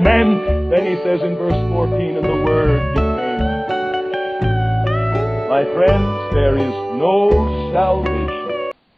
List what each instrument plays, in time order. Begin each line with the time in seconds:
0.05 upright bass D2, ukulele D4 F#4 A4 D5, steel-string acoustic guitar F#4, pedal steel guitar D5
0.47 upright bass D2, ukulele D4 F#4 D5
0.76 ukulele D4 F#4 A4 D5, steel-string acoustic guitar A4
1.21 ukulele D4 F#4 D5
1.50 upright bass A1, ukulele D4 F#4 A4 D5, steel-string acoustic guitar F#4
1.92 ukulele D4 F#4 D5
2.22 upright bass F#1, ukulele D4 F#4 A4 D5, pedal steel guitar C#5
2.44 upright bass A1, pedal steel guitar D5
2.65 upright bass B1, ukulele D4 F#4, pedal steel guitar C#5
2.81 upright bass C#2
2.96 upright bass D2, ukulele D4 F#4 A4 C#5, steel-string acoustic guitar A4, pedal steel guitar E5
3.18 pedal steel guitar F#5
3.38 upright bass D2, ukulele D4 C#5, pedal steel guitar G5
3.67 ukulele D4 F#4 A4 C#5, steel-string acoustic guitar F#4, pedal steel guitar F#5
3.94 pedal steel guitar F#5
4.11 ukulele D4 C#5, pedal steel guitar G5
4.39 upright bass A1, ukulele D4 F#4 A4 C#5
4.44 pedal steel guitar F#5
4.84 ukulele D4 F#4 C#5, pedal steel guitar E5
5.12 ukulele D4 F#4 A4 C#5, steel-string acoustic guitar A4
5.56 ukulele D4 F#4 C#5, pedal steel guitar D5
5.85 upright bass G1, ukulele D4 F#4 G4 B4, steel-string acoustic guitar B4
5.89 pedal steel guitar D5
6.29 upright bass G1, ukulele D4 F#4 B4
6.56 ukulele D4 G4 B4, steel-string acoustic guitar G4
7.00 ukulele D4 B4
7.29 upright bass D2, ukulele D4 F#4 G4 B4, steel-string acoustic guitar B4
7.72 ukulele D4 F#4 B4
8.03 ukulele D4 F#4 G4 B4, pedal steel guitar C#5
8.28 pedal steel guitar D5
8.46 ukulele D4 F#4 B4, pedal steel guitar C#5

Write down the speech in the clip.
men. Then he says in verse 14, and the Word became flesh. My friends, there is no salvation